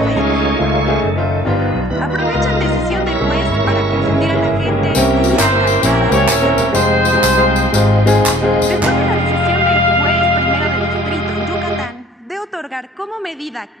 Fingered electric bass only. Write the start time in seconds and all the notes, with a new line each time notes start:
0.00 A1
0.16 C#2
0.60 C#2
1.03 F#1
1.47 G1
1.74 B1
1.90 D#2
2.35 C#2
2.77 B1
3.21 C2
3.48 G#1
3.65 G1
4.09 G1
4.51 G1
4.95 C2
5.39 G1
5.83 A#1
6.11 C#2
6.28 D#1
6.57 E1
6.74 F1
7.23 C2
7.73 G#1
8.26 D#1
8.61 E1
8.82 F1